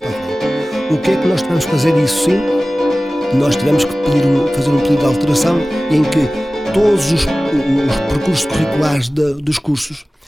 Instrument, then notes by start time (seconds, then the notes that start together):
steel-string acoustic guitar
0.00 C4 F#4
0.10 A3 C4 F#4 A4
0.28 C4 F#4 A4
0.40 D3 A3 C4 F#4 A4
0.60 C4 F#4 A4
0.71 A3 C4 F#4 A4
0.91 C4 F#4 A4
1.03 D3 A3 C4 F#4 A4
1.22 C4 F#4 A4
1.34 A3 C4 F#4 A4
1.53 C4 F#4 A4
1.65 G3 D4 F4 B4
1.85 D4 F4 B4
1.96 G3 D4 F4 B4
2.16 D4 F4 B4
2.28 G3 D4 F4 B4
2.48 D4 F4 B4
2.58 G3 D4 F4 B4
2.78 D4 F4 B4
2.90 G3 D4 F4 B4
3.09 D4 F4 B4
3.21 G3 D4 F4 B4
3.41 D4 F4 B4
3.52 G3 D4 F4 B4
3.71 D4 F4 B4
3.84 G3 D4 F4 B4
4.03 D4 F4 B4
4.15 G3 D4 F4 B4
4.35 D4 F4 B4
4.46 G3 D4 F4 B4
4.66 D4 F4 B4
4.77 G3 D4 F4 B4
4.97 D4 F4 B4
5.08 G3 D4 F4 B4
5.28 D4 F4 B4
5.40 D3 A3 C4 F#4 A4
5.59 C4 F#4 A4
5.71 A3 C4 F#4 A4
5.91 C4 F#4 A4
6.03 D3 A3 C4 F#4 A4
6.22 C4 F#4 A4
6.33 A3 C4 F#4 A4
6.53 C4 F#4 A4
6.65 A2 E3 G3 C#4 G4 A4
6.84 G3 C#4 G4 A4
6.95 G3 C#4 G4 A4
7.15 G3 C#4 G4 A4
7.27 A2 E3 G3 C#4 G4 A4
7.45 G3 C#4 G4 A4
7.56 G3 C#4 G4 A4
7.76 G3 C#4 G4 A4
7.88 A2 E3 G3 C#4 G4 A4
8.08 G3 C#4 G4 A4
8.20 G3 C#4 G4 A4
8.40 G3 C#4 G4 A4
8.51 A2 E3 G3 C#4 G4 A4
8.71 G3 C#4 G4 A4
8.83 G3 C#4 G4 A4